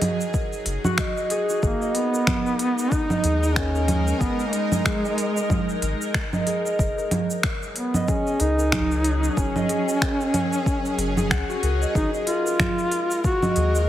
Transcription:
Already playing: synth drone F#3 D#4 G#4, harp G#4 A#4 D#5
0.02 open hi-hat, low conga
0.21 shaker
0.34 kick, shaker
0.53 shaker
0.66 analog synth bass F#1, open hi-hat
0.84 harp F#4, low conga, shaker
0.98 harp D#5, finger snap, kick, shaker
1.17 harp D#5, shaker
1.30 harp G#4, open hi-hat
1.49 harp F#4, shaker
1.63 analog synth bass G#1, synth drone G#3 A#4, duduk A#3, harp G#4, kick, shaker
1.82 harp D#5, shaker
1.95 duduk B3, harp A#4, open hi-hat
2.14 harp A#4, shaker
2.27 finger snap, kick, low conga, shaker
2.46 shaker
2.59 open hi-hat
2.78 shaker
2.91 duduk D#4, kick, shaker
3.10 harp D#5, low conga, shaker
3.24 analog synth bass D#2, harp G#4, open hi-hat
3.43 harp D#5, shaker
3.55 duduk C#4, harp A#4, finger snap, kick, shaker
3.75 harp A#4, shaker
3.88 open hi-hat, low conga
4.08 shaker
4.20 analog synth bass G#1, duduk B3, kick, shaker
4.40 shaker
4.47 duduk A#3
4.52 duduk G#3, open hi-hat
4.72 harp D#5, low conga, shaker
4.85 harp G#4, finger snap, kick, shaker
5.04 harp D#5, shaker
5.18 harp A#4, open hi-hat
5.36 harp A#4, shaker
5.50 kick, low conga, shaker
5.69 shaker
5.82 analog synth bass G#1, open hi-hat
6.02 shaker
6.14 finger snap, kick, shaker
6.33 harp D#5, low conga, shaker
6.47 harp G#4, open hi-hat
6.66 harp D#5, shaker
6.78 analog synth bass F#1, synth drone F#3 C#4 G#4, harp A#4, kick, shaker
6.98 harp A#4, shaker
7.11 open hi-hat, low conga
7.30 shaker
7.43 finger snap, kick, shaker
7.63 shaker
7.76 duduk B3, open hi-hat
7.94 harp D#5, low conga, shaker
8.08 duduk C#4, harp G#4, kick, shaker
8.27 harp D#5, shaker
8.40 analog synth bass C#2, duduk D#4, harp A#4, open hi-hat
8.59 harp A#4, shaker
8.72 finger snap, kick, low conga, shaker
8.91 shaker
9.04 open hi-hat
9.24 shaker
9.37 analog synth bass F#1, duduk C#4, kick, shaker
9.56 harp D#5, low conga, shaker
9.69 harp G#4, open hi-hat
9.88 harp D#5, shaker
10.02 finger snap, kick, shaker
10.20 harp A#4, shaker
10.34 open hi-hat, low conga
10.53 shaker
10.66 kick, shaker
10.86 shaker
10.98 analog synth bass F#1, open hi-hat
11.17 harp G#4, low conga, shaker
11.31 analog synth bass C#2, harp F#5, finger snap, kick, shaker
11.49 harp F#4, shaker
11.63 analog synth bass C#2, harp A#4, open hi-hat
11.82 harp D#5, shaker
11.95 analog synth bass G#1, synth drone G#3 D#4 A#4, duduk D#4, harp G#4, kick, shaker
12.14 harp D#5, shaker
12.27 duduk F4, harp A#4, open hi-hat
12.46 harp A#4, shaker
12.60 finger snap, kick, low conga, shaker
12.79 shaker
12.91 open hi-hat
13.11 shaker
13.24 duduk F#4, kick, shaker
13.42 harp D#5, low conga, shaker
13.56 analog synth bass D#2, harp G#4, open hi-hat
13.75 harp D#5, shaker

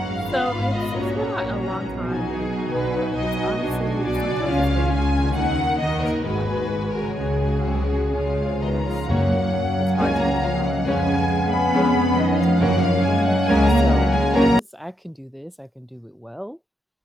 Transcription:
Already playing: harp G#2 B3 F4
0.01 harp B4
0.06 double bass section G#1, cello section G#2, violin section F5
0.28 viola section B3 F4, violin section B5
0.51 double bass section G#1, cello section G#2
0.73 viola section B3 F4, violin section D#5 B5
0.78 harp A#2
0.82 harp C#4
0.87 harp F#4
0.92 harp A#4, violin section C#5
0.96 double bass section A#1, cello section A#2, viola section C#4 F#4, violin section A#5
1.18 viola section C#4 F#4, violin section A#5
1.40 double bass section A#1, cello section A#2
1.61 viola section C#4 F#4, violin section A#5
1.66 harp B2
1.71 harp D#4
1.75 harp F#4 G#4
1.83 double bass section B1, cello section B2
2.05 viola section D#4 F#4, violin section G#5
2.27 double bass section B1, cello section B2, violin section G#4
2.50 viola section D#4 F#4, violin section G#5
2.71 double bass section B1, cello section B2, violin section B4
2.93 viola section D#4 F#4, violin section G#5
3.15 double bass section B1, cello section B2, violin section D#5
3.37 viola section D#4 F#4, violin section G#5
3.41 harp B2
3.46 harp D4
3.50 harp F#4
3.55 double bass section B1, cello section B2, harp G#4
3.59 viola section D4 F#4, violin section G#5
3.81 viola section D4 F#4, violin section G#5
4.03 double bass section B1, cello section B2, violin section D5
4.25 harp C#3, viola section D4 F#4, violin section G#5
4.34 harp C#4
4.38 harp F4
4.42 harp G#4, violin section G#5
4.47 double bass section C#2, cello section C#3, viola section C#4 F4, violin section F5
4.69 viola section C#4 F4, violin section G#5
4.92 double bass section C#2, cello section C#3, violin section G#5
5.13 viola section C#4 F4, violin section G#5
5.17 harp D#3
5.22 harp A#3
5.27 harp D#4
5.31 harp F#4, violin section F#5
5.35 double bass section D#2, cello section D#3, viola section A#3 D#4, violin section F#5
5.57 viola section A#3 D#4, violin section F#5
5.79 double bass section D#2, cello section D#3, violin section D#5
6.01 viola section A#3 D#4, violin section A#4 F#5
6.07 harp G#2
6.11 harp G#3
6.16 harp D#4
6.20 harp F#4, violin section B4
6.24 double bass section G#1, cello section G#2, viola section G#3 F#4, violin section G#5
6.47 viola section G#3 F#4, violin section G#5
6.70 double bass section G#1, cello section G#2
6.93 viola section G#3 F#4, violin section A#4 G#5
7.00 harp C#3
7.05 harp G#3
7.10 harp C#4
7.14 cello section C#3, harp F#4, violin section G#4 G#5
7.18 double bass section C#2, viola section G#3 F#4
7.42 viola section G#3 F#4, violin section G#5
7.66 double bass section C#2, cello section C#3, violin section C#5
7.91 viola section G#3 F#4
7.96 harp C#3
8.01 harp G#3
8.05 harp C#4
8.10 harp F4
8.14 double bass section C#2, cello section C#3, viola section G#3 F4, violin section F5
8.38 viola section G#3 F4
8.61 double bass section C#2, cello section C#3 D#3, french horn section D#3, flute B4, violin section D#5 A#5
8.85 cello section F3, french horn section F3, viola section G#3 F4, flute C#5, violin section F5
9.09 timpani F#2, harp F#2, double bass section F#2, french horn section F#3, cello section F#3, bassoon A#3, viola section A#3 C#4, clarinet C#4, violin section F#4 C#5 F#5, flute C#5
9.31 harp A#3
9.54 harp C#4
9.75 harp A#3
9.98 double bass section C#2, harp C#3, french horn section G#3, cello section G#3, viola section A#3 C#4, violin section F#4 C#5 G#5, flute F5
10.20 cello section A#3, harp A#3, french horn section A#3, flute F#5, violin section A#5
10.42 cello section F3, french horn section F3, harp C#4, flute C#5, violin section F5
10.63 cello section F#3, french horn section F#3, harp A#3, flute D#5, violin section F#5
10.84 harp F2, double bass section F2, cello section G#3, french horn section G#3, viola section G#3 C#4, bassoon B3, clarinet C#4, violin section B4 C#5 G#5, flute F5
11.06 harp G#3
11.29 harp C#4
11.51 harp G#3, cello section B3, french horn section B3, flute G#5, violin section B5
11.73 harp F2, double bass section F2, viola section G#3 C#4, violin section B4 C#5
11.95 harp F3
12.17 cello section D#3, french horn section D#3, harp C#4, flute B4, violin section D#5
12.39 cello section F3, french horn section F3, harp G#3, flute C#5, violin section F5
12.60 double bass section F#2, timpani F#2, harp F#2, cello section F#3, french horn section F#3, viola section A#3 C#4, bassoon A#3, clarinet C#4, violin section A#4 C#5 F#5, flute C#5
12.82 cello section F3, french horn section F3, harp A#3, flute C#5, violin section F5
13.03 french horn section G#3, cello section G#3, harp C#4, flute F5, violin section G#5
13.25 french horn section F#3, cello section F#3, harp A#3, flute D#5, violin section F#5
13.47 double bass section C#2, harp C#3, cello section G#3, french horn section G#3, viola section A#3 C#4, violin section A#4 C#5 G#5, flute F5
13.68 harp A#3, cello section A#3, flute F#5, violin section A#5
13.72 french horn section A#3
13.89 cello section F#3, bassoon A#3, harp C#4, clarinet C#4, flute C#5, violin section F#5
13.93 french horn section F#3
14.10 cello section G#3, bassoon G#3, harp A#3, flute F5, violin section G#5
14.15 french horn section G#3
14.33 double bass section A#1, harp A#2, bassoon F#3, viola section F#3 C#4, cello section A#3, french horn section A#3, clarinet C#4, violin section A#4 C#5 A#5, flute F#5
14.55 harp F#3

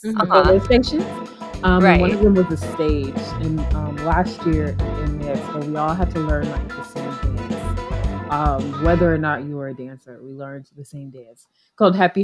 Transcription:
0.44 upright bass G1, tonewheel organ F3 A3 B3 E4, clean electric guitar F4 B4 E5, kick, closed hi-hat
0.59 closed hi-hat
0.72 tonewheel organ G2 D3, kick, closed hi-hat
0.86 tonewheel organ F3 A3 B3 E4, muted upright bass stroke, muted clean electric guitar stroke, closed hi-hat
0.99 tonewheel organ G2 D3, clean electric guitar F4 B4 E5, snare
1.13 tonewheel organ F3 A3 B3 E4
1.25 tonewheel organ B3 E4, muted clean electric guitar stroke, closed hi-hat
1.40 clean electric guitar F4 B4 E5, snare, closed hi-hat
1.53 tonewheel organ G2 D3, muted upright bass stroke, muted clean electric guitar stroke, closed hi-hat
1.68 upright bass G2, tonewheel organ F3 A3 B3 E4, kick
1.80 tonewheel organ B3 E4, clean electric guitar F4 B4 E5, closed hi-hat
1.95 upright bass F2, muted clean electric guitar stroke, kick, closed hi-hat
2.08 tonewheel organ B3 E4, clean electric guitar F4 B4 E5, snare
2.22 upright bass G2, tonewheel organ G2 D3, muted clean electric guitar stroke, kick, closed hi-hat
2.35 tonewheel organ B3 E4, clean electric guitar F4 B4 F5, closed hi-hat
2.49 upright bass F#1, muted clean electric guitar stroke, closed hi-hat
2.61 tonewheel organ F3 A3 B3 E4, clean electric guitar E4 B4 E5, closed hi-hat
2.72 clean electric guitar F4
2.89 upright bass G1, tonewheel organ G2 D3, kick, closed hi-hat
3.03 tonewheel organ F3 A3 B3 E4, muted clean electric guitar stroke, closed hi-hat
3.15 tonewheel organ G2 D3, clean electric guitar F4 B4 E5, snare
3.30 upright bass A#1, tonewheel organ F3 A3 B3 E4, closed hi-hat
3.43 tonewheel organ B3 E4, muted clean electric guitar stroke, closed hi-hat
3.57 upright bass B1, clean electric guitar F4 B4 E5, snare, closed hi-hat
3.70 upright bass G2, tonewheel organ G2 D3, muted clean electric guitar stroke, kick, closed hi-hat
3.86 tonewheel organ F3 A3 B3 E4
3.97 tonewheel organ B3 E4, clean electric guitar F4 B4 E5, muted upright bass stroke, closed hi-hat
4.12 upright bass G2, muted clean electric guitar stroke, kick, closed hi-hat
4.24 tonewheel organ B3 E4, muted clean electric guitar stroke, snare
4.39 tonewheel organ G2 D3, clean electric guitar F4 B4 E5, closed hi-hat
4.52 upright bass F2, tonewheel organ F3 A3 B3 E4, muted clean electric guitar stroke, closed hi-hat
4.67 upright bass F#1, muted clean electric guitar stroke, closed hi-hat
4.79 upright bass G1, tonewheel organ F3 A3 B3 E4, clean electric guitar F4 B4 E5, kick, closed hi-hat
4.94 closed hi-hat
5.06 tonewheel organ G2 D3, kick, closed hi-hat
5.20 tonewheel organ F3 A3 B3 E4, muted clean electric guitar stroke, muted upright bass stroke, closed hi-hat
5.33 tonewheel organ G2 D3, clean electric guitar F4 B4 E5, snare
5.47 tonewheel organ F3 A3 B3 E4
5.60 tonewheel organ B3 E4, muted clean electric guitar stroke, closed hi-hat
5.75 clean electric guitar F4 B4 E5, snare, closed hi-hat
5.87 tonewheel organ G2 D3, muted clean electric guitar stroke, muted upright bass stroke, closed hi-hat
6.01 upright bass G2, tonewheel organ F3 A3 B3 E4, kick, closed hi-hat
6.14 tonewheel organ B3 E4, clean electric guitar F4 B4 E5, closed hi-hat
6.29 upright bass F2, muted clean electric guitar stroke, kick, closed hi-hat
6.41 tonewheel organ B3 E4, clean electric guitar F4 B4 E5, snare
6.55 tonewheel organ G2 D3, muted clean electric guitar stroke, kick
6.68 tonewheel organ B3 E4, clean electric guitar F4 B4 F5, closed hi-hat
6.84 muted clean electric guitar stroke, closed hi-hat
6.95 tonewheel organ F3 A3 B3 E4, clean electric guitar F4 B4 E5, closed hi-hat
7.10 snare, closed hi-hat
7.23 upright bass G1, tonewheel organ G2 D3, kick, closed hi-hat
7.37 tonewheel organ F3 A3 B3 E4, horn section B3 F4 B4, muted clean electric guitar stroke, closed hi-hat
7.50 tonewheel organ G2 D3, clean electric guitar F4 B4 E5, snare
7.63 upright bass F1, tonewheel organ F3 A3 B3 E4, closed hi-hat
7.77 tonewheel organ B3 E4, horn section B3 F4 B4, muted clean electric guitar stroke, closed hi-hat
7.90 upright bass G1, clean electric guitar F4 B4 E5, snare, closed hi-hat
8.03 tonewheel organ G2 D3, upright bass G2, clean electric guitar F4 B4 E5, kick, closed hi-hat
8.18 tonewheel organ F3 A3 B3 E4, muted clean electric guitar stroke
8.31 tonewheel organ B3 E4, clean electric guitar F4 B4 E5, muted upright bass stroke, closed hi-hat
8.45 upright bass G2, muted clean electric guitar stroke, kick, closed hi-hat
8.58 tonewheel organ B3 E4, muted clean electric guitar stroke, snare
8.72 tonewheel organ G2 D3, clean electric guitar F4 B4 E5, closed hi-hat
8.85 upright bass G1, tonewheel organ F3 A3 B3 E4, horn section F3 E4 B4, clean electric guitar F4 B4 E5, kick, crash

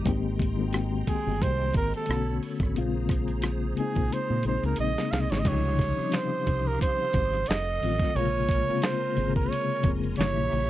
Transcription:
Already playing: tonewheel organ A#5
0.04 fingered electric bass G#1, reed electric piano D#3 G#3 A#3 C4, tonewheel organ G#3 G5 C6, kick, closed hi-hat
0.09 reed electric piano G4
0.39 kick, closed hi-hat
0.57 reed electric piano D#3 G#3 A#3 C4
0.62 reed electric piano F#4
0.68 reed electric piano G5
0.73 cross-stick, closed hi-hat
1.07 flugelhorn G#4, muted fingered electric bass stroke, kick, closed hi-hat
1.27 fingered electric bass G1
1.42 fingered electric bass C2, flugelhorn C5, kick, closed hi-hat
1.73 fingered electric bass G#1, flugelhorn A#4, kick, closed hi-hat
1.94 flugelhorn A4, closed hi-hat
2.06 fingered electric bass B1, reed electric piano D3 A3 B3, tonewheel organ A4 C#5 B5, closed hi-hat
2.10 reed electric piano C#4 F#4, cross-stick
2.43 open hi-hat
2.60 fingered electric bass G#1, kick, cross-stick, closed hi-hat
2.73 fingered electric bass A#1, reed electric piano C#3 G#3 A#3 C4, tonewheel organ G#4 C5 A#5, closed hi-hat
2.78 reed electric piano F4
3.09 kick, cross-stick, closed hi-hat
3.28 closed hi-hat
3.42 cross-stick, closed hi-hat
3.75 reed electric piano C#3 G#3 A#3 C4, muted fingered electric bass stroke, closed hi-hat
3.79 reed electric piano D#4, flugelhorn G#4
3.95 fingered electric bass A#1, kick, closed hi-hat
4.12 flugelhorn C5, closed hi-hat
4.30 fingered electric bass A#2
4.43 fingered electric bass A#1, reed electric piano C#3 G#3 A#3 C4, closed hi-hat
4.48 reed electric piano D#4, flugelhorn C5
4.63 fingered electric bass C#2, flugelhorn A#4, closed hi-hat
4.76 fingered electric bass A#1, reed electric piano C#3 G#3 A#3, tonewheel organ D#5 C6, closed hi-hat
4.80 reed electric piano C4 D#4, flugelhorn D#5
4.98 snare
5.11 fingered electric bass C2, flugelhorn F5, snare, closed hi-hat
5.20 flugelhorn D#5
5.30 fingered electric bass G#1, flugelhorn C#5, snare, closed hi-hat
5.39 flugelhorn D#5
5.44 fingered electric bass C#2, reed electric piano C3 C#3 F3 G3, tonewheel organ G4 F5 C6 D#6, flugelhorn C#5, kick, closed hi-hat, crash
5.49 reed electric piano D#4
5.79 kick, closed hi-hat
5.97 reed electric piano F3 G3 C4 C#4, muted fingered electric bass stroke
6.02 reed electric piano D#4
6.12 flugelhorn C5, finger snap, snare, closed hi-hat
6.47 fingered electric bass C2, kick, closed hi-hat
6.67 flugelhorn A#4
6.81 flugelhorn C5, kick, closed hi-hat
7.13 fingered electric bass G#1, kick, closed hi-hat
7.34 closed hi-hat
7.46 fingered electric bass F1, tonewheel organ A4 F#5, flugelhorn D#5, closed hi-hat
7.51 finger snap, snare
7.80 fingered electric bass A1, reed electric piano D#3 F#3 A3 C4, open hi-hat
7.85 reed electric piano F4
7.99 kick, snare, closed hi-hat
8.14 fingered electric bass A#1, reed electric piano C3 C#3 G#3 A#3, tonewheel organ A#4 G#5 A#5 C6, flugelhorn C#5, closed hi-hat
8.19 reed electric piano F4
8.49 kick, closed hi-hat
8.66 reed electric piano C#3 G#3 A#3 C4, muted fingered electric bass stroke
8.71 reed electric piano F4
8.82 flugelhorn C5, finger snap, snare, closed hi-hat
9.15 fingered electric bass G#1, reed electric piano C3 G#3 A#3 C4, closed hi-hat
9.20 reed electric piano C#3 G#4
9.35 flugelhorn A#4, kick
9.50 flugelhorn C#5, closed hi-hat
9.83 fingered electric bass F1, reed electric piano C#3 G#3 A#3 C4, kick, closed hi-hat
9.88 reed electric piano G#4
10.03 closed hi-hat
10.16 fingered electric bass G1, reed electric piano C#3 E3 G3, tonewheel organ G4 E5 A#5 C#6, flugelhorn C#5, closed hi-hat
10.20 reed electric piano A#3 D#4, finger snap, snare
10.28 reed electric piano E4
10.37 fingered electric bass A#1
10.52 fingered electric bass A#1, open hi-hat

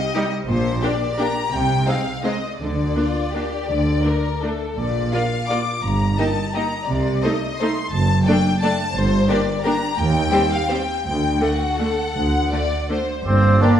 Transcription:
Already playing: violin section D#5
0.14 viola section G3 D#4, violin section G4
0.48 double bass section A#1, cello section A#2, violin section C5
0.83 viola section A#3 D4, violin section G4 D5
1.19 viola section A#3 D4, violin section G4 A#5
1.52 double bass section C2, cello section C3, violin section G5
1.86 viola section G#3 C4, violin section D#4 C5 F5
2.23 viola section G#3 C4, violin section D#4 C5 D#5
2.58 double bass section D2, cello section D3, violin section D5
2.95 viola section A#3 D4, violin section F4
3.32 viola section A#3 D4, violin section G4
3.67 double bass section D2, cello section D3, violin section D5
4.04 viola section A3 D4, violin section A#4
4.42 viola section A3 D4, violin section A4
4.76 double bass section A#1, cello section A#2, violin section D5
5.13 viola section A#3 F4, violin section F4 D5 F5
5.49 viola section A#3 F4, violin section F4 D5 D6
5.82 double bass section G1, cello section G2, violin section A#5
6.18 viola section A#3 D#4, violin section G4 D#5 A5
6.54 viola section A#3 D#4, violin section G4 D#5 A#5
6.88 double bass section C2, cello section C3, violin section D5
7.23 viola section A3 D#4, violin section A4 C5 D#5
7.58 viola section A3 D#4, violin section A4 C5 C6
7.92 double bass section F#1, cello section F#2, violin section A5
8.26 viola section A3 D4, violin section A4 D5 G5
8.62 viola section A3 D4, violin section A4 D5 A5
8.96 double bass section G1, cello section G2, violin section C5
9.29 viola section A#3 D4, violin section G4 A#4 D5
9.65 viola section A#3 D4, violin section G4 A#4 A#5
9.98 double bass section D#2, cello section D#2, violin section G5
10.32 viola section G3 C4, violin section G4 C5
10.52 violin section F5
10.69 viola section G3 C4, violin section G4 C5 G5
11.04 double bass section D2, cello section D2, violin section G5
11.41 viola section D3 A3, violin section F#4 F#5
11.79 viola section D3 A3, violin section A4
12.15 cello section D2, double bass section D2, violin section F#5
12.52 viola section D3 A3, violin section D5
12.90 viola section D3 A3, violin section C5
13.25 double bass section G1, cello section G2, clarinet A#3, trumpet C4, violin section C5, flute C5, oboe D5
13.61 violin section A#3 G4 D5, viola section A#3, french horn section A#3 D4, trumpet D4, flute D5

